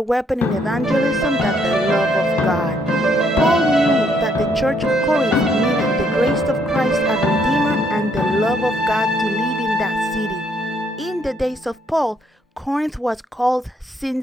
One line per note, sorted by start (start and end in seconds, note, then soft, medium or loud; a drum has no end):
0.41 4.35 A2 medium
0.41 4.36 E3 medium
0.41 frame drum medium
0.58 frame drum soft
0.84 0.91 D5 medium
0.90 1.88 C5 medium
0.90 1.25 C5 medium
0.90 frame drum medium
1.07 frame drum soft
1.22 1.53 E5 medium
1.22 1.41 E5 medium
1.22 frame drum soft
1.39 3.00 F#5 medium
1.39 1.57 F#5 medium
1.39 frame drum medium
1.54 3.19 E5 medium
1.54 1.73 E5 medium
1.54 frame drum soft
1.71 3.03 D5 medium
1.71 1.90 D5 medium
1.88 2.88 C5 medium
1.88 2.39 C5 medium
1.88 frame drum medium
2.38 frame drum medium
2.55 frame drum soft
2.87 3.21 C5 medium
2.87 4.83 C5 medium
2.87 frame drum medium
3.04 4.07 D5 medium
3.04 frame drum soft
3.20 3.71 E5 medium
3.20 3.43 E5 medium
3.20 frame drum soft
3.37 3.51 F#5 medium
3.37 3.53 F#5 medium
3.37 frame drum medium
3.43 3.51 E5 medium
3.52 5.13 F#5 medium
3.52 3.71 F#5 medium
3.52 frame drum soft
3.71 3.88 E5 medium
3.71 3.90 E5 medium
3.71 frame drum soft
3.86 5.14 E5 medium
3.86 frame drum medium
3.90 4.22 E5 medium
4.08 5.64 D5 medium
4.35 8.18 A2 medium
4.35 8.19 E3 medium
4.35 frame drum medium
4.51 frame drum soft
4.82 5.82 C5 medium
4.82 5.16 C5 medium
4.82 frame drum medium
5.00 frame drum soft
5.14 6.87 E5 medium
5.14 5.32 E5 medium
5.14 frame drum soft
5.31 6.92 F#5 medium
5.31 5.48 F#5 medium
5.31 frame drum medium
5.47 5.63 E5 medium
5.47 frame drum soft
5.63 5.79 D5 medium
5.63 6.13 D5 medium
5.79 6.24 C5 medium
5.79 6.75 C5 medium
5.79 frame drum medium
5.96 frame drum soft
6.12 6.91 D5 medium
6.12 frame drum soft
6.27 frame drum medium
6.44 frame drum soft
6.68 6.76 D5 medium
6.76 7.22 C5 medium
6.76 7.07 C5 medium
6.76 frame drum medium
6.91 8.76 D5 medium
6.91 frame drum soft
7.06 7.23 E5 medium
7.06 frame drum soft
7.16 8.51 B5 medium
7.23 7.86 A5 medium
7.23 8.18 A5 medium
7.23 frame drum medium
7.70 frame drum medium
8.16 10.81 A2 medium
8.16 10.82 E3 medium
8.16 10.77 A5 medium
8.16 11.49 A5 medium
8.16 frame drum medium